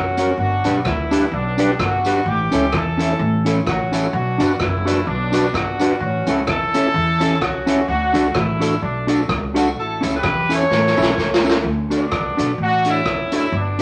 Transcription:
Already playing: F#1 C#4 F#4
0.17 C#4 F#4 A#4 C#5, closed hi-hat, tambourine
0.38 G1 D4 F#4
0.64 B1 D4 G4 B4 D5, closed hi-hat, tambourine
0.85 D2 B3 E4 G4 B4, kick, cross-stick
1.11 D4 G4 B4 D5, closed hi-hat, tambourine
1.32 B1 B3 D4
1.58 D4 G4 B4 D5, closed hi-hat, tambourine
1.79 G1 D4 F#4, muted clean electric guitar stroke, kick, cross-stick
2.05 D4 G4 B4 D5, closed hi-hat, tambourine
2.26 A1 E4 G4
2.51 C#2 C#4 E4 A4 C#5, closed hi-hat, tambourine
2.72 E2 E4 A4, kick, cross-stick
2.77 A4
2.97 C#4 E4 A4 C#5, closed hi-hat, tambourine
3.19 A1
3.45 C#4 E4 A4 C#5, closed hi-hat, tambourine
3.65 A1 C#4 F#4, muted clean electric guitar stroke, kick, cross-stick
3.92 C#4 E4 A4 C#5, closed hi-hat, tambourine
4.13 B1 D4 F#4
4.38 G1 D4 F#4 B4 D5, closed hi-hat, tambourine
4.60 F#1 B3 E4 F#4 B4, kick, cross-stick
4.85 D4 F#4 B4 D5, closed hi-hat, tambourine
5.06 B1 B3 D4
5.32 D4 F#4 B4 D5, closed hi-hat, tambourine
5.53 G1 D4 F#4, muted clean electric guitar stroke, kick, cross-stick
5.79 D4 F#4 B4 D5, closed hi-hat, tambourine
6.00 A1 C#4 F#4
6.27 C#2 C#4 E4 A4 C#5, closed hi-hat, tambourine
6.47 E2 E4 A4, kick, cross-stick
6.74 C#4 E4 A4 C#5, closed hi-hat, tambourine
6.94 E2
7.20 C#4 E4 A4 C#5, closed hi-hat, tambourine
7.41 C#2 C#4 F#4, muted clean electric guitar stroke, kick, cross-stick
7.66 C#4 E4 A4 C#5, closed hi-hat, tambourine
7.88 D2 D4 F#4
8.13 C#2 D4 F#4 A4 D5, closed hi-hat, tambourine
8.34 A1 A3 E4 F#4 A4, kick, cross-stick
8.60 D4 F#4 A4 D5, closed hi-hat, tambourine
8.82 B1 A3 D4
9.07 D4 F#4 A4 D5, closed hi-hat, tambourine
9.28 C#2, muted clean electric guitar stroke, kick, cross-stick
9.54 D4 F#4 A4 D5, closed hi-hat, tambourine
9.58 D4 F#4
9.76 A1 E4 A4
10.01 C#2 C#4 E4 A4 C#5, closed hi-hat, tambourine
10.16 G4 B4
10.23 E2 E4 A4, kick, cross-stick
10.49 C#4 E4 A4 C#5, closed hi-hat, tambourine
10.54 C#5
10.70 A1, snare
10.87 snare
10.96 B1 C#4 E4 A4 C#5, tambourine
11.02 snare
11.18 C#2, kick, snare
11.34 snare
11.44 C#4 E4 A4 C#5, tambourine
11.49 snare
11.64 D2
11.90 D4 F#4 A4 D5, closed hi-hat, tambourine
11.94 B3 D4
12.12 C#2, kick, cross-stick
12.37 B1 D4 F#4 A4 D5, closed hi-hat, tambourine
12.58 A1 D4
12.62 F#4
12.85 C#4 D4 F#4 A4 D5, closed hi-hat, tambourine
12.90 E4
13.05 F#1, muted clean electric guitar stroke, kick, cross-stick
13.32 C#4 D4 F#4 A4 D5, closed hi-hat, tambourine
13.36 E4
13.52 G1 B3
13.57 D4

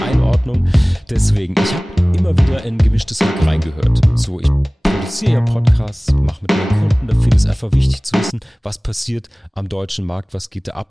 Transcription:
0.13 B1, closed hi-hat
0.33 kick, closed hi-hat
0.54 F1, closed hi-hat
0.74 F1, kick, closed hi-hat
0.95 closed hi-hat
1.15 G#1, closed hi-hat
1.36 closed hi-hat
1.57 snare, closed hi-hat
1.78 closed hi-hat
1.97 F2, closed hi-hat
2.18 closed hi-hat
2.38 kick, snare, closed hi-hat
2.59 closed hi-hat
2.80 G#1, kick, closed hi-hat
3.00 closed hi-hat
3.21 snare, closed hi-hat
3.41 D#2, closed hi-hat
3.62 closed hi-hat
3.82 A#1, closed hi-hat
4.03 A#1, kick, closed hi-hat
4.24 closed hi-hat
4.44 C#2, closed hi-hat
4.65 closed hi-hat
4.85 snare, closed hi-hat
5.06 closed hi-hat
5.26 A#2, closed hi-hat
5.47 closed hi-hat
5.67 kick, closed hi-hat
5.88 closed hi-hat
6.08 C#2, closed hi-hat
6.29 closed hi-hat
6.49 snare, closed hi-hat
6.70 G#2, closed hi-hat
6.90 kick, closed hi-hat
7.11 A#1, closed hi-hat
7.31 G#1, kick, closed hi-hat
7.52 closed hi-hat
7.72 C2, closed hi-hat
7.93 closed hi-hat
8.14 snare, closed hi-hat

